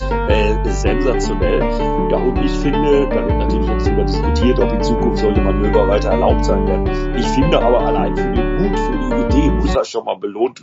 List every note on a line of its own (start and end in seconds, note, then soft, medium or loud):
0.00 0.26 G1 loud
0.11 0.28 A#3 medium
0.11 0.28 A#4 medium
0.29 0.83 G1 loud
0.29 0.65 A3 medium
0.29 0.65 A4 medium
0.67 0.84 G3 medium
0.67 0.84 G4 medium
0.85 1.40 D1 loud
0.85 1.78 D3 medium
0.85 1.13 F#3 medium
0.85 1.12 F#4 loud
1.14 1.23 G3 medium
1.14 1.22 G4 medium
1.23 1.41 A3 medium
1.23 1.40 A4 medium
1.42 2.32 D1 loud
1.42 1.59 C4 medium
1.42 1.59 C5 medium
1.61 1.78 A#3 medium
1.61 1.78 A#4 medium
1.61 2.55 D5 medium
1.79 2.34 D3 medium
1.79 2.15 A3 medium
1.79 2.15 A4 medium
1.98 2.92 F#3 medium
2.17 2.34 G3 medium
2.17 2.34 G4 medium
2.36 3.26 D1 loud
2.36 3.28 D3 medium
2.36 2.62 F#3 medium
2.36 2.62 F#4 loud
2.64 2.73 G3 medium
2.64 2.72 G4 medium
2.73 2.91 A3 medium
2.73 2.90 A4 medium
2.92 3.09 C4 medium
2.92 3.09 C5 medium
3.11 3.28 A#3 medium
3.11 3.28 A#4 medium
3.11 3.86 D5 medium
3.29 3.83 A1 loud
3.29 3.84 D3 medium
3.29 3.65 A3 medium
3.29 3.65 A4 medium
3.48 3.86 F#3 medium
3.67 3.84 F#3 medium
3.67 3.84 F#4 medium
3.85 4.25 G1 loud
3.85 4.78 D3 medium
3.85 4.13 G3 medium
3.85 4.12 G4 loud
4.14 4.23 A3 medium
4.14 4.22 A4 medium
4.23 4.41 D2 loud
4.23 4.40 A#3 medium
4.23 4.40 A#4 medium
4.42 5.32 F#1 loud
4.42 4.59 C4 medium
4.42 4.59 C5 medium
4.60 4.78 A#3 medium
4.60 4.78 A#4 medium
4.60 5.55 D5 medium
4.80 5.34 D3 medium
4.80 5.15 A3 medium
4.80 5.15 A4 medium
4.99 5.92 G3 medium
5.17 5.34 G3 medium
5.17 5.34 G4 medium
5.35 6.26 G1 loud
5.35 6.28 D3 medium
5.35 5.62 F#3 medium
5.35 5.62 F#4 loud
5.64 5.73 G3 medium
5.64 5.72 G4 medium
5.73 5.91 A#3 medium
5.73 5.90 A#4 medium
5.92 6.10 C4 medium
5.92 6.09 C5 medium
6.11 6.28 A#3 medium
6.11 6.28 A#4 medium
6.11 6.86 D5 medium
6.29 6.83 G1 loud
6.29 6.84 D3 medium
6.29 6.65 A3 medium
6.29 6.65 A4 medium
6.48 6.86 G3 medium
6.67 6.84 G3 medium
6.67 6.84 G4 medium
6.86 7.40 D1 loud
6.86 7.78 D3 medium
6.86 7.13 F#3 medium
6.86 7.12 F#4 loud
7.14 7.23 G3 medium
7.14 7.22 G4 medium
7.23 7.41 A3 medium
7.23 7.40 A4 medium
7.42 8.32 D1 loud
7.42 7.59 C4 medium
7.42 7.59 C5 medium
7.61 7.78 A#3 medium
7.61 7.78 A#4 medium
7.61 8.55 D5 medium
7.79 8.34 D3 medium
7.79 8.15 A3 medium
7.79 8.15 A4 medium
7.98 8.92 F#3 medium
8.17 8.34 G3 medium
8.17 8.34 G4 medium
8.36 9.26 D1 loud
8.36 9.28 D3 medium
8.36 8.63 F#3 medium
8.36 8.62 F#4 loud
8.64 8.73 G3 medium
8.64 8.72 G4 medium
8.73 8.91 A3 medium
8.73 8.90 A4 medium
8.92 9.10 C4 medium
8.92 9.09 C5 medium
9.11 9.28 A#3 medium
9.11 9.28 A#4 medium
9.11 9.75 D5 medium
9.29 9.75 A1 loud
9.29 9.75 D3 medium
9.29 9.65 A3 medium
9.29 9.65 A4 medium
9.48 9.75 F#3 medium
9.67 9.75 F#3 medium
9.67 9.75 F#4 medium